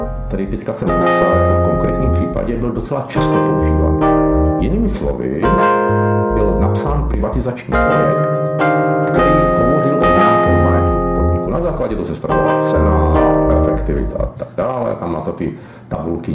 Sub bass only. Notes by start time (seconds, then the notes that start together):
0.01 F1
0.47 F1
0.87 F1
1.32 F2
1.73 F1
2.02 F2
2.31 D#1
2.75 D#1
3.16 D#1
3.61 D#2
4.01 D#1
4.30 D#2
4.58 G#1
5.03 G#1
5.44 G#1
5.89 G#2
6.30 G#1
6.58 G#2
6.87 A#1
7.32 A#1
7.73 A#1
9.16 F1
9.61 F1
10.02 F1
10.46 F2
10.88 F1
11.16 F2
11.45 D#1
11.90 D#1
12.30 D#1
12.75 D#2
13.16 D#1
13.44 D#2
13.73 G#1
14.18 G#1